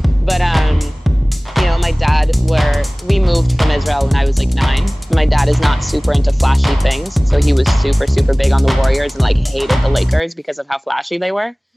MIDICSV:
0, 0, Header, 1, 3, 480
1, 0, Start_track
1, 0, Tempo, 508475
1, 42, Time_signature, 4, 2, 24, 8
1, 9626, End_track
2, 0, Start_track
2, 0, Title_t, "Analog synth bass"
2, 0, Program_c, 0, 38
2, 283, Note_on_c, 0, 28, 95
2, 593, Note_off_c, 0, 28, 0
2, 664, Note_on_c, 0, 40, 99
2, 732, Note_off_c, 0, 40, 0
2, 1144, Note_on_c, 0, 26, 94
2, 1212, Note_off_c, 0, 26, 0
2, 1483, Note_on_c, 0, 26, 81
2, 1864, Note_on_c, 0, 28, 102
2, 1878, Note_off_c, 0, 26, 0
2, 1932, Note_off_c, 0, 28, 0
2, 2203, Note_on_c, 0, 35, 99
2, 2513, Note_off_c, 0, 35, 0
2, 2584, Note_on_c, 0, 30, 100
2, 2652, Note_off_c, 0, 30, 0
2, 3063, Note_on_c, 0, 35, 95
2, 3353, Note_off_c, 0, 35, 0
2, 3402, Note_on_c, 0, 30, 81
2, 3713, Note_off_c, 0, 30, 0
2, 3784, Note_on_c, 0, 35, 88
2, 3852, Note_off_c, 0, 35, 0
2, 4123, Note_on_c, 0, 35, 100
2, 4433, Note_off_c, 0, 35, 0
2, 4502, Note_on_c, 0, 30, 99
2, 4571, Note_off_c, 0, 30, 0
2, 4983, Note_on_c, 0, 35, 94
2, 5273, Note_off_c, 0, 35, 0
2, 5323, Note_on_c, 0, 30, 82
2, 5633, Note_off_c, 0, 30, 0
2, 5703, Note_on_c, 0, 35, 86
2, 5771, Note_off_c, 0, 35, 0
2, 6042, Note_on_c, 0, 37, 100
2, 6352, Note_off_c, 0, 37, 0
2, 6423, Note_on_c, 0, 32, 98
2, 6492, Note_off_c, 0, 32, 0
2, 6903, Note_on_c, 0, 37, 95
2, 7193, Note_off_c, 0, 37, 0
2, 7243, Note_on_c, 0, 32, 83
2, 7553, Note_off_c, 0, 32, 0
2, 7623, Note_on_c, 0, 37, 87
2, 7692, Note_off_c, 0, 37, 0
2, 7963, Note_on_c, 0, 37, 98
2, 8273, Note_off_c, 0, 37, 0
2, 8342, Note_on_c, 0, 32, 98
2, 8411, Note_off_c, 0, 32, 0
2, 8823, Note_on_c, 0, 35, 92
2, 8891, Note_off_c, 0, 35, 0
2, 9162, Note_on_c, 0, 35, 85
2, 9544, Note_on_c, 0, 37, 102
2, 9558, Note_off_c, 0, 35, 0
2, 9612, Note_off_c, 0, 37, 0
2, 9626, End_track
3, 0, Start_track
3, 0, Title_t, "Drums"
3, 42, Note_on_c, 9, 36, 122
3, 137, Note_off_c, 9, 36, 0
3, 283, Note_on_c, 9, 46, 111
3, 377, Note_off_c, 9, 46, 0
3, 523, Note_on_c, 9, 36, 111
3, 524, Note_on_c, 9, 39, 112
3, 617, Note_off_c, 9, 36, 0
3, 618, Note_off_c, 9, 39, 0
3, 764, Note_on_c, 9, 46, 95
3, 858, Note_off_c, 9, 46, 0
3, 1002, Note_on_c, 9, 36, 122
3, 1097, Note_off_c, 9, 36, 0
3, 1242, Note_on_c, 9, 46, 105
3, 1337, Note_off_c, 9, 46, 0
3, 1384, Note_on_c, 9, 39, 35
3, 1479, Note_off_c, 9, 39, 0
3, 1482, Note_on_c, 9, 36, 103
3, 1483, Note_on_c, 9, 39, 111
3, 1577, Note_off_c, 9, 36, 0
3, 1578, Note_off_c, 9, 39, 0
3, 1723, Note_on_c, 9, 46, 95
3, 1818, Note_off_c, 9, 46, 0
3, 1963, Note_on_c, 9, 36, 115
3, 1963, Note_on_c, 9, 42, 63
3, 2057, Note_off_c, 9, 36, 0
3, 2058, Note_off_c, 9, 42, 0
3, 2104, Note_on_c, 9, 42, 36
3, 2198, Note_off_c, 9, 42, 0
3, 2203, Note_on_c, 9, 46, 108
3, 2297, Note_off_c, 9, 46, 0
3, 2343, Note_on_c, 9, 42, 51
3, 2437, Note_off_c, 9, 42, 0
3, 2443, Note_on_c, 9, 36, 108
3, 2443, Note_on_c, 9, 39, 107
3, 2537, Note_off_c, 9, 36, 0
3, 2537, Note_off_c, 9, 39, 0
3, 2583, Note_on_c, 9, 42, 64
3, 2678, Note_off_c, 9, 42, 0
3, 2682, Note_on_c, 9, 46, 94
3, 2776, Note_off_c, 9, 46, 0
3, 2823, Note_on_c, 9, 42, 49
3, 2917, Note_off_c, 9, 42, 0
3, 2922, Note_on_c, 9, 42, 63
3, 2923, Note_on_c, 9, 36, 117
3, 3016, Note_off_c, 9, 42, 0
3, 3017, Note_off_c, 9, 36, 0
3, 3063, Note_on_c, 9, 39, 34
3, 3157, Note_off_c, 9, 39, 0
3, 3161, Note_on_c, 9, 46, 105
3, 3256, Note_off_c, 9, 46, 0
3, 3302, Note_on_c, 9, 42, 48
3, 3397, Note_off_c, 9, 42, 0
3, 3402, Note_on_c, 9, 36, 104
3, 3402, Note_on_c, 9, 42, 61
3, 3403, Note_on_c, 9, 39, 113
3, 3496, Note_off_c, 9, 42, 0
3, 3497, Note_off_c, 9, 36, 0
3, 3497, Note_off_c, 9, 39, 0
3, 3641, Note_on_c, 9, 46, 92
3, 3736, Note_off_c, 9, 46, 0
3, 3783, Note_on_c, 9, 42, 51
3, 3877, Note_off_c, 9, 42, 0
3, 3881, Note_on_c, 9, 42, 65
3, 3882, Note_on_c, 9, 36, 109
3, 3976, Note_off_c, 9, 42, 0
3, 3977, Note_off_c, 9, 36, 0
3, 4023, Note_on_c, 9, 42, 37
3, 4118, Note_off_c, 9, 42, 0
3, 4122, Note_on_c, 9, 46, 104
3, 4217, Note_off_c, 9, 46, 0
3, 4263, Note_on_c, 9, 42, 52
3, 4357, Note_off_c, 9, 42, 0
3, 4362, Note_on_c, 9, 36, 99
3, 4363, Note_on_c, 9, 39, 110
3, 4457, Note_off_c, 9, 36, 0
3, 4457, Note_off_c, 9, 39, 0
3, 4502, Note_on_c, 9, 42, 65
3, 4597, Note_off_c, 9, 42, 0
3, 4602, Note_on_c, 9, 46, 90
3, 4696, Note_off_c, 9, 46, 0
3, 4742, Note_on_c, 9, 42, 51
3, 4836, Note_off_c, 9, 42, 0
3, 4842, Note_on_c, 9, 36, 116
3, 4842, Note_on_c, 9, 42, 66
3, 4936, Note_off_c, 9, 36, 0
3, 4936, Note_off_c, 9, 42, 0
3, 5081, Note_on_c, 9, 46, 103
3, 5176, Note_off_c, 9, 46, 0
3, 5223, Note_on_c, 9, 42, 50
3, 5224, Note_on_c, 9, 39, 34
3, 5317, Note_off_c, 9, 42, 0
3, 5318, Note_off_c, 9, 39, 0
3, 5322, Note_on_c, 9, 36, 97
3, 5322, Note_on_c, 9, 39, 109
3, 5322, Note_on_c, 9, 42, 62
3, 5416, Note_off_c, 9, 36, 0
3, 5416, Note_off_c, 9, 42, 0
3, 5417, Note_off_c, 9, 39, 0
3, 5562, Note_on_c, 9, 46, 89
3, 5656, Note_off_c, 9, 46, 0
3, 5702, Note_on_c, 9, 42, 52
3, 5797, Note_off_c, 9, 42, 0
3, 5801, Note_on_c, 9, 42, 67
3, 5802, Note_on_c, 9, 36, 112
3, 5896, Note_off_c, 9, 42, 0
3, 5897, Note_off_c, 9, 36, 0
3, 5943, Note_on_c, 9, 42, 38
3, 6038, Note_off_c, 9, 42, 0
3, 6042, Note_on_c, 9, 46, 101
3, 6136, Note_off_c, 9, 46, 0
3, 6183, Note_on_c, 9, 42, 55
3, 6277, Note_off_c, 9, 42, 0
3, 6282, Note_on_c, 9, 36, 100
3, 6282, Note_on_c, 9, 39, 116
3, 6376, Note_off_c, 9, 39, 0
3, 6377, Note_off_c, 9, 36, 0
3, 6422, Note_on_c, 9, 42, 67
3, 6517, Note_off_c, 9, 42, 0
3, 6522, Note_on_c, 9, 46, 89
3, 6616, Note_off_c, 9, 46, 0
3, 6663, Note_on_c, 9, 42, 53
3, 6757, Note_off_c, 9, 42, 0
3, 6762, Note_on_c, 9, 42, 67
3, 6763, Note_on_c, 9, 36, 111
3, 6856, Note_off_c, 9, 42, 0
3, 6857, Note_off_c, 9, 36, 0
3, 6904, Note_on_c, 9, 39, 35
3, 6998, Note_off_c, 9, 39, 0
3, 7002, Note_on_c, 9, 46, 100
3, 7097, Note_off_c, 9, 46, 0
3, 7143, Note_on_c, 9, 42, 52
3, 7238, Note_off_c, 9, 42, 0
3, 7243, Note_on_c, 9, 36, 99
3, 7243, Note_on_c, 9, 39, 112
3, 7243, Note_on_c, 9, 42, 67
3, 7337, Note_off_c, 9, 36, 0
3, 7337, Note_off_c, 9, 42, 0
3, 7338, Note_off_c, 9, 39, 0
3, 7483, Note_on_c, 9, 46, 88
3, 7578, Note_off_c, 9, 46, 0
3, 7623, Note_on_c, 9, 42, 54
3, 7718, Note_off_c, 9, 42, 0
3, 7723, Note_on_c, 9, 36, 108
3, 7724, Note_on_c, 9, 42, 67
3, 7817, Note_off_c, 9, 36, 0
3, 7818, Note_off_c, 9, 42, 0
3, 7865, Note_on_c, 9, 42, 39
3, 7959, Note_off_c, 9, 42, 0
3, 7964, Note_on_c, 9, 46, 100
3, 8058, Note_off_c, 9, 46, 0
3, 8104, Note_on_c, 9, 42, 56
3, 8198, Note_off_c, 9, 42, 0
3, 8203, Note_on_c, 9, 36, 100
3, 8203, Note_on_c, 9, 39, 118
3, 8297, Note_off_c, 9, 36, 0
3, 8298, Note_off_c, 9, 39, 0
3, 8344, Note_on_c, 9, 42, 68
3, 8439, Note_off_c, 9, 42, 0
3, 8444, Note_on_c, 9, 46, 89
3, 8538, Note_off_c, 9, 46, 0
3, 8584, Note_on_c, 9, 42, 53
3, 8679, Note_off_c, 9, 42, 0
3, 8683, Note_on_c, 9, 36, 116
3, 8685, Note_on_c, 9, 42, 68
3, 8777, Note_off_c, 9, 36, 0
3, 8779, Note_off_c, 9, 42, 0
3, 8924, Note_on_c, 9, 46, 100
3, 9018, Note_off_c, 9, 46, 0
3, 9065, Note_on_c, 9, 42, 53
3, 9066, Note_on_c, 9, 39, 36
3, 9160, Note_off_c, 9, 39, 0
3, 9160, Note_off_c, 9, 42, 0
3, 9163, Note_on_c, 9, 36, 97
3, 9164, Note_on_c, 9, 39, 115
3, 9164, Note_on_c, 9, 42, 67
3, 9257, Note_off_c, 9, 36, 0
3, 9258, Note_off_c, 9, 42, 0
3, 9259, Note_off_c, 9, 39, 0
3, 9404, Note_on_c, 9, 46, 90
3, 9498, Note_off_c, 9, 46, 0
3, 9544, Note_on_c, 9, 42, 56
3, 9626, Note_off_c, 9, 42, 0
3, 9626, End_track
0, 0, End_of_file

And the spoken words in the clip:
But um, you know, my dad where we moved from Israel when I was like nine. My dad is not super into flashy things, so he was super super big on the Warriors and like hated the Lakers because of how flashy they were.